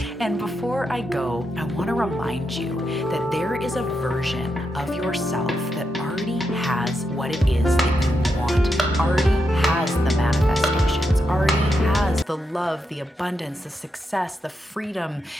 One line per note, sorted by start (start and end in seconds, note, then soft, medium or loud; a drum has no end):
0.03 7.37 D2 medium
0.03 7.37 C3 medium
0.03 7.37 F3 medium
0.18 closed hi-hat soft
0.26 0.50 F4 medium
0.41 cross-stick soft
0.41 closed hi-hat soft
0.49 1.43 F4 medium
0.64 closed hi-hat soft
0.87 cross-stick soft
0.87 closed hi-hat soft
1.09 1.34 F4 medium
1.09 closed hi-hat soft
1.33 closed hi-hat soft
1.79 cross-stick medium
1.79 closed hi-hat soft
1.86 2.08 G4 medium
2.02 closed hi-hat soft
2.10 2.20 A4 medium
2.24 2.30 A4 medium
2.24 cross-stick soft
2.24 closed hi-hat soft
2.48 closed hi-hat soft
2.56 3.51 E4 medium
2.71 closed hi-hat medium
2.77 3.66 G4 medium
2.95 closed hi-hat soft
3.02 3.69 A4 medium
3.18 closed hi-hat medium
3.64 closed hi-hat soft
3.72 4.66 G4 medium
3.87 closed hi-hat soft
4.11 cross-stick soft
4.11 closed hi-hat soft
4.33 closed hi-hat soft
4.56 cross-stick soft
4.56 closed hi-hat soft
4.79 closed hi-hat soft
4.88 5.82 D4 medium
5.03 closed hi-hat medium
5.07 5.97 F4 soft
5.21 6.10 G4 soft
5.49 cross-stick medium
5.49 closed hi-hat medium
5.72 closed hi-hat soft
5.95 cross-stick soft
5.95 closed hi-hat soft
6.18 closed hi-hat soft
6.41 cross-stick soft
6.41 closed hi-hat soft
6.49 7.44 A3 medium
6.64 closed hi-hat soft
6.87 closed hi-hat medium
7.33 closed hi-hat soft
7.41 8.10 D2 loud
7.41 12.22 C3 medium
7.41 12.22 D3 medium
7.41 12.22 F3 medium
7.41 kick loud
7.41 impact medium
7.65 8.59 C4 medium
7.65 7.89 F4 medium
7.79 finger snap loud
7.79 cross-stick soft
7.79 closed hi-hat medium
8.02 closed hi-hat soft
8.10 9.71 D2 medium
8.25 kick medium
8.25 cross-stick soft
8.25 closed hi-hat medium
8.48 8.73 F4 medium
8.48 closed hi-hat soft
8.57 9.51 G3 medium
8.57 kick loud
8.72 closed hi-hat medium
8.80 finger snap loud
8.95 closed hi-hat soft
9.04 9.98 C4 medium
9.18 cross-stick medium
9.18 closed hi-hat medium
9.25 9.47 G4 medium
9.25 kick loud
9.48 9.58 A4 medium
9.62 9.68 A4 medium
9.62 finger snap loud
9.62 cross-stick soft
9.62 closed hi-hat medium
9.73 10.60 E4 medium
9.87 closed hi-hat soft
9.92 11.09 D2 loud
9.92 10.90 B3 medium
9.92 10.81 G4 medium
10.10 closed hi-hat medium
10.16 11.05 D4 medium
10.33 closed hi-hat soft
10.41 11.36 C4 medium
10.41 11.07 A4 medium
10.41 kick loud
10.56 closed hi-hat medium
10.61 11.51 E4 medium
10.61 finger snap loud
10.75 11.64 F4 medium
10.79 kick loud
10.79 closed hi-hat soft
11.02 closed hi-hat medium
11.11 11.79 D2 loud
11.11 kick loud
11.49 finger snap loud
11.49 cross-stick soft
11.49 closed hi-hat medium
11.72 closed hi-hat soft
11.79 12.22 D2 loud
11.79 12.22 A3 medium
11.95 kick medium
11.95 cross-stick soft
11.95 closed hi-hat medium
12.01 12.22 C4 medium
12.18 closed hi-hat soft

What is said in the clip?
And before I go, I want to remind you that there is a version of yourself that already has what it is that you want, already has the manifestations, already has the love, the abundance, the success, the freedom,